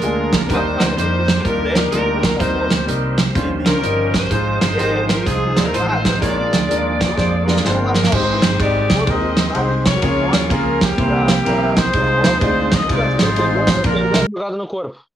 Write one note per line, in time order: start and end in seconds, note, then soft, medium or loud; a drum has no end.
0.00 0.42 D2 medium
0.00 0.48 D3 medium
0.00 0.45 F3 medium
0.00 0.47 G#3 medium
0.00 0.48 G#3 medium
0.00 0.32 G#3 medium
0.00 2.36 A#3 medium
0.00 3.32 A#3 medium
0.00 0.46 D4 medium
0.00 2.36 D4 medium
0.00 0.33 D4 medium
0.00 0.46 F4 medium
0.00 0.33 F4 medium
0.00 0.45 G#4 medium
0.00 0.33 G#4 medium
0.00 0.50 A#4 medium
0.00 0.51 A#4 medium
0.00 closed hi-hat medium
0.33 kick medium
0.33 snare loud
0.33 closed hi-hat medium
0.49 0.76 D#2 medium
0.49 1.24 D#3 medium
0.49 0.80 G3 medium
0.49 4.28 G3 medium
0.49 3.34 G3 medium
0.49 0.80 D4 medium
0.49 2.39 D4 medium
0.49 0.81 D#4 medium
0.49 0.97 G4 medium
0.49 4.28 G4 medium
0.49 0.81 A#4 loud
0.49 0.96 C5 medium
0.49 0.98 C5 medium
0.49 kick loud
0.49 closed hi-hat medium
0.80 0.95 D2 medium
0.80 snare medium
0.80 closed hi-hat medium
0.96 1.38 F2 medium
0.96 1.27 G3 medium
0.96 1.28 D4 medium
0.96 1.28 D#4 medium
0.96 1.46 G4 medium
0.96 1.28 A#4 medium
0.96 1.41 C5 medium
0.96 1.42 C5 medium
0.96 closed hi-hat medium
1.28 snare loud
1.28 closed hi-hat medium
1.40 1.60 G3 medium
1.40 1.44 A4 medium
1.44 1.85 D#2 medium
1.44 1.60 D4 medium
1.44 1.92 D4 medium
1.44 1.60 D#4 medium
1.44 1.61 F4 medium
1.44 1.92 G4 medium
1.44 1.89 A#4 medium
1.44 1.93 A#4 medium
1.44 kick loud
1.44 closed hi-hat medium
1.74 1.83 G3 medium
1.74 1.84 D4 medium
1.74 1.84 D#4 medium
1.74 1.84 A#4 medium
1.74 snare loud
1.74 closed hi-hat medium
1.92 2.33 D2 medium
1.92 2.23 G3 medium
1.92 2.23 D4 medium
1.92 2.37 D4 medium
1.92 2.23 D#4 medium
1.92 2.24 F4 medium
1.92 2.37 G4 medium
1.92 2.36 A#4 medium
1.92 2.38 A#4 medium
1.92 closed hi-hat medium
2.23 kick medium
2.23 snare loud
2.23 closed hi-hat medium
2.39 2.66 D#2 medium
2.39 3.14 D#3 medium
2.39 2.70 G3 medium
2.39 3.34 A#3 medium
2.39 2.71 C4 medium
2.39 2.71 D#4 medium
2.39 3.32 G4 medium
2.39 2.71 A#4 loud
2.39 2.84 C5 medium
2.39 6.18 C5 medium
2.39 2.88 C5 medium
2.39 kick loud
2.39 closed hi-hat medium
2.70 2.86 D2 medium
2.70 snare loud
2.70 closed hi-hat medium
2.86 3.29 C2 medium
2.86 3.18 G3 medium
2.86 3.18 C4 medium
2.86 3.18 D#4 medium
2.86 3.19 A#4 medium
2.86 closed hi-hat medium
3.18 snare loud
3.18 closed hi-hat medium
3.35 3.61 D#2 medium
3.35 4.10 D#3 medium
3.35 8.09 F3 medium
3.35 3.51 G3 medium
3.35 3.51 C#4 medium
3.35 4.30 C#4 medium
3.35 4.31 C#4 medium
3.35 3.51 F4 medium
3.35 3.51 C5 medium
3.35 kick loud
3.35 closed hi-hat medium
3.65 3.81 C#2 medium
3.65 3.74 G3 medium
3.65 3.74 C#4 medium
3.65 4.28 C#4 medium
3.65 3.75 F4 medium
3.65 4.28 G4 medium
3.65 4.15 A#4 medium
3.65 4.28 A#4 medium
3.65 3.75 C5 medium
3.65 snare loud
3.65 closed hi-hat medium
3.82 4.24 G1 medium
3.82 4.13 G3 medium
3.82 4.14 C#4 medium
3.82 4.14 F4 medium
3.82 4.14 D#5 medium
3.82 closed hi-hat medium
4.14 4.61 C5 medium
4.14 kick medium
4.14 snare loud
4.14 closed hi-hat medium
4.30 4.57 G#1 loud
4.30 5.05 G#2 medium
4.30 4.61 G#3 medium
4.30 8.09 G#3 medium
4.30 4.62 D#4 medium
4.30 6.20 D#4 medium
4.30 4.60 D#4 medium
4.30 6.21 D#4 medium
4.30 4.62 F4 medium
4.30 4.60 F4 medium
4.30 8.10 G#4 medium
4.30 4.62 C5 medium
4.30 4.61 C5 medium
4.30 kick loud
4.30 closed hi-hat medium
4.61 4.76 G1 medium
4.61 5.53 D#4 medium
4.61 5.26 F4 medium
4.61 5.09 C5 medium
4.61 5.23 C5 medium
4.61 snare loud
4.61 closed hi-hat medium
4.77 5.20 G#1 medium
4.77 5.09 G#3 medium
4.77 5.09 D#4 medium
4.77 5.09 F4 medium
4.77 5.10 G4 medium
4.77 closed hi-hat medium
5.09 5.25 A#4 medium
5.09 snare loud
5.09 closed hi-hat medium
5.26 5.53 C2 medium
5.26 5.41 G#3 medium
5.26 6.18 C4 medium
5.26 5.42 D#4 medium
5.26 5.42 F4 medium
5.26 5.89 F4 medium
5.26 5.66 G#4 medium
5.26 5.42 C5 medium
5.26 kick loud
5.26 closed hi-hat medium
5.55 5.72 D#2 medium
5.55 5.65 G#3 medium
5.55 5.65 D#4 medium
5.55 5.66 F4 medium
5.55 5.66 D5 medium
5.55 snare loud
5.55 closed hi-hat medium
5.66 5.75 A#4 medium
5.73 6.15 A1 medium
5.73 6.04 G#3 medium
5.73 6.04 D#4 medium
5.73 6.05 F4 medium
5.73 5.88 C5 medium
5.73 6.05 C5 medium
5.73 5.90 C5 medium
5.73 closed hi-hat medium
5.89 6.20 D#4 medium
5.89 6.20 F4 medium
5.89 6.21 C5 medium
5.89 6.20 C5 medium
6.05 kick medium
6.05 snare loud
6.05 closed hi-hat medium
6.21 6.48 A#1 medium
6.21 6.96 A#2 medium
6.21 6.52 G#3 medium
6.21 8.10 A#3 medium
6.21 8.11 A#3 medium
6.21 6.52 D4 medium
6.21 8.11 D4 medium
6.21 6.53 F4 medium
6.21 7.61 F4 medium
6.21 7.61 G#4 medium
6.21 6.53 A#4 medium
6.21 7.61 D5 medium
6.21 7.62 D5 loud
6.21 kick loud
6.21 closed hi-hat medium
6.53 6.68 D2 medium
6.53 snare medium
6.53 closed hi-hat medium
6.68 7.11 D#2 medium
6.68 7.00 G#3 medium
6.68 7.00 D4 medium
6.68 7.00 F4 medium
6.68 7.01 A#4 medium
6.68 closed hi-hat medium
7.01 kick medium
7.01 snare loud
7.01 closed hi-hat medium
7.16 7.58 F2 medium
7.16 7.32 G#3 medium
7.16 7.32 D4 medium
7.16 7.33 F4 medium
7.16 7.33 C5 medium
7.16 kick loud
7.16 snare medium
7.46 7.56 G#3 medium
7.46 7.56 D4 medium
7.46 7.56 F4 medium
7.46 7.57 A#4 medium
7.46 snare medium
7.56 snare medium
7.64 8.06 G1 medium
7.64 7.95 G#3 medium
7.64 7.96 D4 medium
7.64 8.10 D4 medium
7.64 7.96 F4 medium
7.64 8.10 F4 medium
7.64 8.10 A#4 medium
7.64 7.96 C5 medium
7.64 snare medium
7.94 snare medium
8.03 snare medium
8.12 8.38 G#1 medium
8.12 8.87 G#2 medium
8.12 10.01 D#3 medium
8.12 8.43 G#3 medium
8.12 10.01 G#3 medium
8.12 10.01 C4 medium
8.12 8.43 C4 medium
8.12 8.44 D#4 medium
8.12 9.04 D#4 medium
8.12 10.01 G4 medium
8.12 8.60 G4 medium
8.12 8.44 G4 medium
8.12 8.61 C5 loud
8.12 8.44 C5 medium
8.12 kick loud
8.12 crash loud
8.42 8.58 G1 medium
8.42 snare loud
8.42 ride medium
8.59 8.86 G#1 medium
8.59 8.91 G#3 medium
8.59 8.91 C4 medium
8.59 8.91 D#4 medium
8.59 8.91 G4 medium
8.59 9.07 G4 medium
8.59 9.08 D5 loud
8.59 8.92 D5 medium
8.59 kick loud
8.59 ride medium
8.90 9.05 C2 loud
8.90 kick medium
8.90 snare loud
8.90 ride medium
9.07 9.48 D#2 medium
9.07 9.38 G#3 medium
9.07 9.38 C4 medium
9.07 9.39 D#4 medium
9.07 9.99 G4 medium
9.07 9.39 G4 medium
9.07 9.39 A#4 medium
9.07 9.99 C5 medium
9.07 9.56 D#5 loud
9.07 kick loud
9.07 ride medium
9.37 snare loud
9.37 ride medium
9.55 9.96 C2 medium
9.55 9.86 G#3 medium
9.55 9.86 C4 medium
9.55 9.86 D#4 medium
9.55 9.86 G4 medium
9.55 9.87 C5 medium
9.55 ride medium
9.86 10.78 F4 medium
9.86 10.50 A#4 medium
9.86 10.47 C#5 loud
9.86 kick medium
9.86 snare loud
9.86 ride medium
10.02 10.29 C#2 loud
10.02 10.77 C#3 medium
10.02 10.98 F3 medium
10.02 10.33 A#3 medium
10.02 11.92 A#3 medium
10.02 10.34 C#4 medium
10.02 10.97 C#4 medium
10.02 10.34 F4 medium
10.02 10.98 G#4 medium
10.02 10.34 G#4 medium
10.02 10.34 C#5 medium
10.02 kick loud
10.02 ride medium
10.33 10.48 D#2 medium
10.33 snare loud
10.33 ride medium
10.50 10.91 C#2 medium
10.50 10.81 A#3 medium
10.50 10.81 C#4 medium
10.50 10.82 F4 medium
10.50 10.82 G#4 medium
10.50 10.81 A#4 medium
10.50 10.82 A#4 medium
10.50 kick loud
10.50 ride medium
10.81 11.73 A#3 medium
10.81 11.73 E4 medium
10.81 11.77 G4 loud
10.81 kick loud
10.81 snare loud
10.81 ride medium
10.97 11.39 C2 loud
10.97 11.72 C3 medium
10.97 11.93 E3 medium
10.97 11.28 A#3 medium
10.97 11.29 C4 medium
10.97 13.81 C4 medium
10.97 11.29 E4 medium
10.97 11.29 G4 medium
10.97 11.93 G4 medium
10.97 11.29 C5 medium
10.97 kick loud
10.97 ride medium
11.28 snare loud
11.28 ride medium
11.45 11.86 B1 loud
11.45 11.76 A#3 medium
11.45 11.77 C4 medium
11.45 11.77 E4 medium
11.45 11.77 G4 medium
11.45 11.77 A#4 medium
11.45 ride medium
11.77 12.68 D#4 medium
11.77 12.68 G#4 medium
11.77 12.72 C5 loud
11.77 kick medium
11.77 snare loud
11.77 ride medium
11.93 12.20 C2 loud
11.93 12.68 C3 medium
11.93 12.25 G#3 medium
11.93 13.82 G#3 medium
11.93 12.25 C4 medium
11.93 13.82 D#4 medium
11.93 12.25 D#4 medium
11.93 13.82 F4 medium
11.93 12.25 F4 medium
11.93 12.25 C5 medium
11.93 kick loud
11.93 ride medium
12.24 12.39 D#2 medium
12.24 snare loud
12.24 ride medium
12.41 12.82 D2 loud
12.41 12.72 G#3 medium
12.41 12.72 C4 medium
12.41 12.72 D#4 medium
12.41 12.72 F4 medium
12.41 12.73 D5 loud
12.41 kick loud
12.41 ride medium
12.72 12.90 D#5 loud
12.72 kick loud
12.72 snare loud
12.72 ride soft
12.88 13.15 C2 medium
12.88 13.19 G#3 medium
12.88 13.20 C4 medium
12.88 13.20 D#4 medium
12.88 13.20 F4 medium
12.88 13.81 F4 medium
12.88 13.19 G#4 medium
12.88 13.20 C5 medium
12.88 13.18 D5 loud
12.88 kick loud
12.88 ride medium
13.19 13.34 G#1 loud
13.19 13.80 D#4 medium
13.19 13.81 G#4 medium
13.19 13.85 C5 loud
13.19 snare loud
13.19 ride medium
13.36 13.77 A1 loud
13.36 13.67 G#3 medium
13.36 13.67 C4 medium
13.36 13.68 D#4 medium
13.36 13.68 F4 medium
13.36 13.68 C5 medium
13.36 ride medium
13.67 kick medium
13.67 snare loud
13.67 ride medium
13.84 14.10 A#1 loud
13.84 14.27 A#2 medium
13.84 14.27 D3 medium
13.84 14.27 F3 medium
13.84 14.27 A#3 medium
13.84 14.15 D4 medium
13.84 14.27 D4 medium
13.84 14.15 F4 medium
13.84 14.27 F4 medium
13.84 14.27 A#4 loud
13.84 14.15 A#4 medium
13.84 kick loud
13.84 ride medium
14.14 14.27 C2 medium
14.14 snare loud
14.14 ride medium